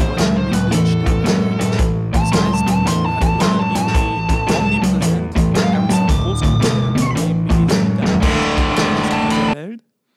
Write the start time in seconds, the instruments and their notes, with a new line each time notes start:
Already playing: fingered electric bass A1
0.00 overdriven electric guitar A2 E3, lead electric guitar C5
0.17 fingered electric bass C#2, overdriven electric guitar A2 F#3, lead electric guitar E5, snare, closed hi-hat
0.36 lead electric guitar C5
0.52 fingered electric bass C#2, overdriven electric guitar A2 F#3, lead electric guitar B4, closed hi-hat
0.71 fingered electric bass E2, overdriven electric guitar A2 E3, lead electric guitar A4, closed hi-hat
1.06 fingered electric bass E2, overdriven electric guitar A2 E3, kick, closed hi-hat
1.24 fingered electric bass F#2, overdriven electric guitar A2 F#3, snare, closed hi-hat
1.60 fingered electric bass F#2, overdriven electric guitar A2 F#3, closed hi-hat
1.71 snare
1.79 fingered electric bass A1, overdriven electric guitar A2 E3, kick, closed hi-hat
2.13 overdriven electric guitar A2 E3, lead electric guitar A5, kick, closed hi-hat
2.32 fingered electric bass C#2, overdriven electric guitar A2 F#3, lead electric guitar C6, snare, closed hi-hat
2.53 lead electric guitar A5
2.66 fingered electric bass C#2, overdriven electric guitar A2 F#3, lead electric guitar A5, closed hi-hat
2.86 fingered electric bass E2, overdriven electric guitar A2 E3, lead electric guitar C6, closed hi-hat
3.06 lead electric guitar A5
3.21 fingered electric bass E2, overdriven electric guitar A2 E3, lead electric guitar A5, kick, closed hi-hat
3.40 fingered electric bass F#2, overdriven electric guitar A2 F#3, lead electric guitar C6, snare, closed hi-hat
3.59 lead electric guitar A5
3.75 fingered electric bass F#2, overdriven electric guitar A2 F#3, lead electric guitar A5, closed hi-hat
3.87 snare
3.94 fingered electric bass A1, overdriven electric guitar A2 E3, kick, closed hi-hat
4.29 overdriven electric guitar A2 E3, kick, closed hi-hat
4.47 fingered electric bass C#2, overdriven electric guitar A2 F#3, snare, closed hi-hat
4.82 fingered electric bass C#2, overdriven electric guitar A2 F#3, closed hi-hat
5.01 fingered electric bass E2, overdriven electric guitar A2 E3, closed hi-hat
5.35 fingered electric bass E2, overdriven electric guitar A2 E3, kick, closed hi-hat
5.54 fingered electric bass F#2, overdriven electric guitar A2 F#3, lead electric guitar F5, snare, closed hi-hat
5.74 lead electric guitar G5
5.89 fingered electric bass F#2, overdriven electric guitar A2 F#3, lead electric guitar A5, closed hi-hat
6.08 fingered electric bass D1, overdriven electric guitar D2 A2, lead electric guitar D6, kick, closed hi-hat
6.42 overdriven electric guitar D2 A2, kick, closed hi-hat
6.61 fingered electric bass F#1, overdriven electric guitar D2 B2, snare, closed hi-hat
6.95 fingered electric bass G#1, overdriven electric guitar D2 B2, closed hi-hat
7.15 fingered electric bass A1, overdriven electric guitar A2 E3, closed hi-hat
7.49 fingered electric bass E2, overdriven electric guitar A2 E3, kick, closed hi-hat
7.68 fingered electric bass F#2, overdriven electric guitar A2 F#3, snare, closed hi-hat
8.02 fingered electric bass E1, overdriven electric guitar A2 F#3, snare
8.14 floor tom
8.21 fingered electric bass D1, overdriven electric guitar D2 A2 D3, kick, crash
8.57 kick, ride
8.76 fingered electric bass F#1, snare, ride
8.95 snare
9.10 fingered electric bass F#1, lead electric guitar A5, ride
9.28 fingered electric bass A1, lead electric guitar B5, ride
9.48 lead electric guitar A5